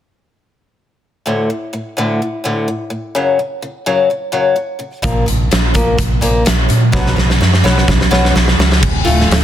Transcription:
1.26 D2 A2 D3
1.50 D2 A2
1.73 D2 A2
1.97 D2 A2 D3
2.22 D2 A2
2.44 D2 A2 D3
2.68 D2 A2
2.90 D2 A2
3.15 F#2 C#3 F#3
3.39 F#2 C#3
3.62 F#2 C#3
3.86 F#2 C#3 F#3
4.10 F#2 C#3
4.32 F#2 C#3 F#3
4.56 F#2 C#3
4.79 F#2 C#3
5.02 A#1 A#2 F3 A#3, kick, closed hi-hat
5.26 A#1 A#2, closed hi-hat
5.51 A#1 A#2 F3, snare, closed hi-hat
5.74 A#2 F3 A#3, kick, closed hi-hat
5.98 A#1 A#2, kick, closed hi-hat
6.21 A#1 A#2 F3 A#3, closed hi-hat
6.45 A#1 A#2 F3, snare, closed hi-hat
6.69 A#2 F3, closed hi-hat
6.92 B1 B2 F#3 B3, kick, snare
7.07 snare
7.16 B1 B2 F#3, snare
7.30 snare
7.40 F#2 B2 F#3, snare
7.54 snare
7.63 B1 B2 F#3 B3, snare
7.78 snare
7.88 B1 B2, kick, snare
8.01 snare
8.11 B1 B2 F#3 B3, snare
8.25 snare
8.35 B1, snare
8.48 snare
8.58 C#2 B2 F#3, snare
8.72 snare
8.83 D1, kick, crash
9.04 D1 A2 D3 A3 F4, open hi-hat
9.21 snare
9.30 D1, snare, open hi-hat

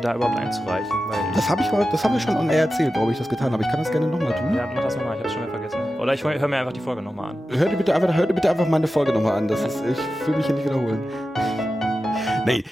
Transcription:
Already playing: A#3 C#4
0.21 A2 C#4 G#5
0.46 F#5
0.68 G#2 A5
0.91 C#6
1.13 F#2 A5
1.35 A5
1.58 G#2 F#5
1.81 G#5
2.04 A#2 C#4 G5
2.27 F#5
2.49 B2 E5
2.71 F#5
2.95 C#3 G5
3.40 A#2
3.63 F#5
3.85 B2 B3 B4
4.20 C#5
4.30 F#2 D#5
4.53 D#5
4.76 C#3 G#3 C#5
4.88 B4
4.99 C#5
5.24 G#2 A4
5.47 G#4
5.72 B2 G#3 C#5
6.21 G#2 B4
6.70 B2 F#3
7.20 D#3
7.67 E3 G#3 E4 E5
7.90 E4 D#5
8.02 F#5
8.14 E3 E5
8.36 E4 F#5
8.47 D#5
8.58 E3 E5
8.82 E4
8.94 D#5
9.06 E3 C#5
9.29 E4 B4
9.51 C#3 G#3 E4 C#5
9.75 C#4
9.86 B4
9.98 C#3 A4
10.20 C#4 B4
10.33 C#5
10.43 C#3 C#5
10.66 C#4
10.90 C#3
11.13 C#4
11.35 A2 A3 C#4 F#5
11.59 A3 E5
11.81 A2 F#5
12.04 A3 G#5
12.16 E5
12.27 A2 F#5
12.49 A3 E5

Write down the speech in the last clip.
da überhaupt einzureichen? Weil das habe ich, das haben wir schon on air erzählt, warum ich das getan habe. Ich kann das gerne nochmal tun. ja, mach das nochmal, ich hab's schon wieder vergessen. Oder ich höre hör mir einfach die Folge nochmal an. Hör dir bitte einfach, hör dir bitte einfach meine Folge nochmal an. Das ist, ich will mich hier nicht wiederholen. Nee,